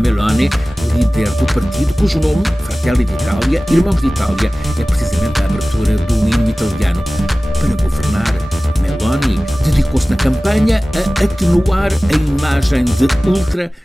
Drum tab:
HH |x-o-xxoxxxoxxxo-|xxo-xxoxxxoxxxox|x-o-xxoxxxoxxxo-|xxo-xxoxxxoxxxox|
CP |----x-------x---|----x-------x---|----x-------x---|----x-------x---|
CG |---O---------O--|---O-------O---O|---O---------O--|---O-------O---O|
BD |o---o---o---o--o|o-o-o---o---o--o|o---o---o---o--o|o-o-o---o---o--o|

HH |x-o-xxoxxxoxxxo-|xxoxxxoxxxoxxxox|x-o-xxoxxxoxxxo-|
CP |----x-------x---|----x-------x---|----x-------x---|
CG |---O---------O--|---O-------O---O|---O---------O--|
BD |o---o---o---o--o|o-o-o---o---o--o|o---o---o---o--o|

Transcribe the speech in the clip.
Meloni, líder do partido, cujo nome, Fratelli d'Italia, Irmãos de Itália, é precisamente a abertura do hino italiano. Para governar, Meloni dedicou-se na campanha a atenuar a imagem de ultra